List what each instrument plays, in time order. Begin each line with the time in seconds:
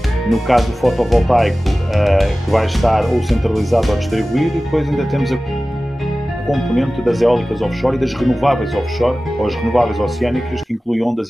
0.03 picked electric bass A#1, steel-string acoustic guitar A#2 F#3 A#3 D#4 F4, clean electric guitar A#4, kick, closed hi-hat
0.31 steel-string acoustic guitar A#3 D#4 F4, clean electric guitar F#4, open hi-hat
0.57 steel-string acoustic guitar F#3 A#3 D#4, kick, snare, closed hi-hat
0.61 steel-string acoustic guitar F4
0.84 picked electric bass A#1, steel-string acoustic guitar A#3 D#4 F4, clean electric guitar C#4, open hi-hat
1.12 picked electric bass F1, steel-string acoustic guitar F2 C3 D#3 G#3 C4 F4, clean electric guitar D#4, kick, closed hi-hat
1.25 clean electric guitar G#4
1.39 picked electric bass F1, steel-string acoustic guitar D#3 G#3 C4 F4, open hi-hat
1.65 picked electric bass F1, steel-string acoustic guitar D#3 G#3 C4 F4, kick, snare
1.92 picked electric bass F1, steel-string acoustic guitar D#3 G#3 C4 F4, mid tom
2.07 floor tom
2.19 picked electric bass F1, steel-string acoustic guitar F2 C3 D#3 G#3 C4 F4, clean electric guitar G#4, kick, crash
2.46 picked electric bass F1, steel-string acoustic guitar D#3 G#3 C4 F4, clean electric guitar F#4 A#4, open hi-hat
2.73 picked electric bass F1, steel-string acoustic guitar F2 C3 D#3 G#3 C4 F4, kick, snare, closed hi-hat
3.00 picked electric bass F1, steel-string acoustic guitar D#3 G#3 C4 F4, clean electric guitar G#4, open hi-hat
3.27 picked electric bass F1, steel-string acoustic guitar D#3 G#3 C4 F4, kick, closed hi-hat
3.54 picked electric bass F1, steel-string acoustic guitar D#3 G#3 C4 F4, open hi-hat
3.82 picked electric bass F1, steel-string acoustic guitar F2 C3 D#3 G#3 C4 F4, clean electric guitar D#4, kick, snare, closed hi-hat
4.09 picked electric bass C2, steel-string acoustic guitar D#3 G#3 C4 F4, clean electric guitar F4, open hi-hat
4.37 picked electric bass C#2, steel-string acoustic guitar C#3 F3 G#3 D#4 F4, clean electric guitar G#4
4.64 picked electric bass C#2, steel-string acoustic guitar G#3 D#4 F4, clean electric guitar F#4 A#4
4.91 picked electric bass C#2, steel-string acoustic guitar C#3 F3 G#3 D#4 F4, clean electric guitar G#4
5.18 picked electric bass C#2, steel-string acoustic guitar G#3 D#4 F4, clean electric guitar G#4 A#4
5.45 picked electric bass C#2, steel-string acoustic guitar F3 G#3 D#4 F4, clean electric guitar C#4 G#4
5.72 picked electric bass C#2, steel-string acoustic guitar G#3 D#4 F4
5.99 picked electric bass C#2, steel-string acoustic guitar C#3 F3 G#3 D#4 F4, clean electric guitar G#4
6.26 picked electric bass G#1, steel-string acoustic guitar G#3 D#4 F4, clean electric guitar F4
6.53 picked electric bass A#1, steel-string acoustic guitar A#2 F3 A#3 C#4 F4, clean electric guitar G#4
6.81 picked electric bass A#1, steel-string acoustic guitar A#3 C#4 F4, clean electric guitar F#4 A#4
7.07 picked electric bass A#1, steel-string acoustic guitar A#2 F3 A#3 C#4 F4
7.35 picked electric bass A#1, steel-string acoustic guitar C#4 F4, clean electric guitar G#4
7.39 steel-string acoustic guitar A#3
7.62 picked electric bass A#1, steel-string acoustic guitar F3 A#3 C#4 F4
7.90 picked electric bass A#1, steel-string acoustic guitar A#3 C#4 F4
8.17 picked electric bass A#1, steel-string acoustic guitar A#2 F3 A#3 C#4 F4, clean electric guitar D#4
8.43 picked electric bass C#2, steel-string acoustic guitar A#3 C#4 F4, clean electric guitar F4
8.71 picked electric bass D#2, steel-string acoustic guitar D#3 A#3 D#4 F#4, clean electric guitar G#4
8.98 picked electric bass D#2, steel-string acoustic guitar A#3 D#4 F#4, clean electric guitar A#4
9.25 picked electric bass D#2, steel-string acoustic guitar D#3 A#3 D#4 F#4, clean electric guitar G#4
9.52 picked electric bass D#2, steel-string acoustic guitar A#3 D#4 F#4, clean electric guitar F4 G#4 A#4
9.79 picked electric bass D#2, steel-string acoustic guitar D#3 A#3 D#4 F#4, clean electric guitar F4 G#4
10.05 picked electric bass D#2, steel-string acoustic guitar A#3 D#4 F#4
10.33 picked electric bass D#2, steel-string acoustic guitar D#3 A#3 D#4 F#4, clean electric guitar G#4